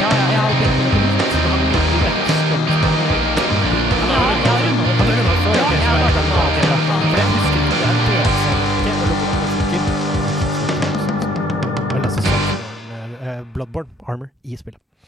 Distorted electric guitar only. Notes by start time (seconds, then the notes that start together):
Already playing: D#4
0.09 C3 G3 C4 D#4
0.37 C3 G3 C4 D#4
0.51 G3 C4 D#4
0.78 G3 C4 D#4
0.91 C3 G3 C4 D#4
1.05 G3 C4 D#4
1.19 C3 G3 C4 D#4
1.33 G3 C4 D#4
1.47 C3 G3 C4 D#4
1.61 G3 C4 D#4
1.74 D#3 G3 A#3 D#4
2.01 D#3 G3 A#3 D#4
2.27 D#3 G3 A#3 D#4
2.54 D#3 G3 A#3 D#4
2.68 G3 A#3 D#4
2.95 G3 A#3 D#4
3.10 D#3 G3 A#3 D#4
3.22 G3 A#3 D#4
3.36 D#3 G3 A#3 D#4
3.49 G3 A#3 D#4
3.62 A#2 D3 F3 A#3 D4
3.76 F3 A#3 D4
3.90 A#2 D3 F3 A#3 D4
4.17 D3 F3 A#3 D4
4.44 A#2 D3 F3 A#3 D4
4.72 D3 F3 A#3 D4
4.85 F3 A#3 D4
5.12 F3 A#3 D4
5.26 D3 F3 A#3 D4
5.39 F3 A#3 D4
5.52 A#2 D3 F3 A#3 D4
5.66 F3 A#3 D4
5.79 D#3 G3 A#3 D#4
5.94 G3 A#3 D#4
6.08 D#3 G3 A#3 D#4
6.35 D#3 G3 A#3 D#4
6.62 D#3 G3 A#3 D#4
6.89 D#3 G3 A#3 D#4
7.02 G3 A#3 D#4
7.17 G2 D3 G3 A#3 D4
7.29 G3 A#3 D4
7.44 D3 G3 A#3 D4
7.57 G3 A#3 D4
7.71 G2 D3 G3 A#3 D4
7.85 G3 A#3 D4
7.98 D3 G3 A#3 D4
8.11 G3 A#3 D4
8.23 G2 D3 G3
12.24 G2 D3 G3